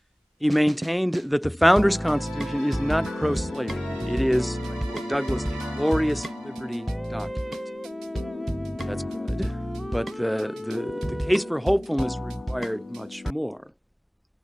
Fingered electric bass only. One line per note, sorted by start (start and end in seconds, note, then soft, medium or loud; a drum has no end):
1.76 2.54 A1 medium
2.73 2.87 A1 medium
2.90 3.02 A2 medium
3.05 muted fingered electric bass stroke soft
3.22 3.47 E2 medium
3.68 3.94 F#1 medium
4.00 4.26 A#1 medium
4.32 4.83 B1 loud
5.12 muted fingered electric bass stroke soft
5.29 5.79 D2 medium
5.92 6.18 B1 medium
6.88 7.27 A1 medium
7.37 muted fingered electric bass stroke soft
8.48 8.73 G1 medium
8.79 9.05 F#1 medium
9.29 9.40 A#1 medium
9.43 9.82 B1 medium
9.92 muted fingered electric bass stroke soft
10.88 muted fingered electric bass stroke soft
11.03 11.28 D2 medium
11.98 12.38 B1 loud
12.47 muted fingered electric bass stroke soft